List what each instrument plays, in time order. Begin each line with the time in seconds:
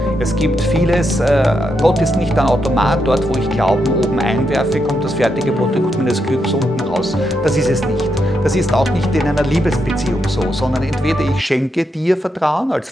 Already playing: analog synth bass A1, analog synth pad E3 G3 A3 C4 D4, soft synth lead C5
0.07 synth arpeggio sound G3
0.24 synth arpeggio sound A2, soft synth lead B4
0.41 synth arpeggio sound A2, closed hi-hat
0.58 synth arpeggio sound A2, soft synth lead C5, closed hi-hat
0.76 synth arpeggio sound D3, percussion blips
0.93 synth arpeggio sound E3, percussion blips
1.02 analog synth pad A4
1.10 synth arpeggio sound G3, closed hi-hat
1.27 synth arpeggio sound A2, closed hi-hat
1.45 synth arpeggio sound A2, closed hi-hat, percussion blips
1.62 synth arpeggio sound A2, soft synth lead F#5
1.79 synth arpeggio sound D3, closed hi-hat
1.96 synth arpeggio sound E3, soft synth lead E5, closed hi-hat
2.14 synth arpeggio sound G3, closed hi-hat
2.31 synth arpeggio sound A2, soft synth lead D5, percussion blips
2.48 synth arpeggio sound A2, closed hi-hat
2.65 synth arpeggio sound A2, soft synth lead C5, closed hi-hat
2.83 synth arpeggio sound D3
2.99 synth arpeggio sound E3, soft synth lead G4
3.17 synth arpeggio sound G3, closed hi-hat
3.34 synth arpeggio sound A2, closed hi-hat
3.51 synth arpeggio sound A2, percussion blips
3.68 synth arpeggio sound A2, percussion blips
3.86 synth arpeggio sound D3, closed hi-hat
4.03 synth arpeggio sound E3, closed hi-hat
4.20 synth arpeggio sound G3, closed hi-hat, percussion blips
4.37 synth arpeggio sound A2, soft synth lead A4
4.55 synth arpeggio sound A2, closed hi-hat
4.72 synth arpeggio sound A2, closed hi-hat
4.89 synth arpeggio sound D3, closed hi-hat
5.07 synth arpeggio sound G3
5.24 synth arpeggio sound C4, closed hi-hat
5.41 synth arpeggio sound D3, soft synth lead A4, closed hi-hat
5.59 synth arpeggio sound G3
5.75 synth arpeggio sound E3, soft synth lead F#4
5.93 synth arpeggio sound A2, closed hi-hat
6.10 analog synth bass G1, synth arpeggio sound G2, soft synth lead G4, closed hi-hat
6.27 synth arpeggio sound G2, percussion blips
6.44 synth arpeggio sound G2, percussion blips
6.62 synth arpeggio sound B2, closed hi-hat
6.79 synth arpeggio sound B3, closed hi-hat
6.96 synth arpeggio sound F#3, closed hi-hat, percussion blips
7.13 synth arpeggio sound G2, soft synth lead C5
7.31 synth arpeggio sound G2, closed hi-hat
7.48 synth arpeggio sound G2, soft synth lead B4, closed hi-hat
7.65 synth arpeggio sound B2, closed hi-hat
7.83 synth arpeggio sound B3, soft synth lead A4, percussion blips
8.00 synth arpeggio sound F#3, closed hi-hat
8.17 synth arpeggio sound G2, soft synth lead B4, closed hi-hat
8.34 synth arpeggio sound G2
8.52 synth arpeggio sound G2
8.69 synth arpeggio sound B2, closed hi-hat
8.86 synth arpeggio sound B3, closed hi-hat
9.03 synth arpeggio sound F#3, percussion blips
9.20 synth arpeggio sound G2, percussion blips
9.38 synth arpeggio sound G2, closed hi-hat
9.55 synth arpeggio sound G2, closed hi-hat
9.72 synth arpeggio sound B2, closed hi-hat, percussion blips
9.90 synth arpeggio sound B3
10.06 synth arpeggio sound F#3, closed hi-hat
10.24 synth arpeggio sound G2, closed hi-hat
10.41 synth arpeggio sound G2, closed hi-hat
10.59 synth arpeggio sound G2
10.76 synth arpeggio sound B2, closed hi-hat
10.93 synth arpeggio sound B3, soft synth lead D5, closed hi-hat
11.10 synth arpeggio sound F#3
11.27 synth arpeggio sound G2, soft synth lead A4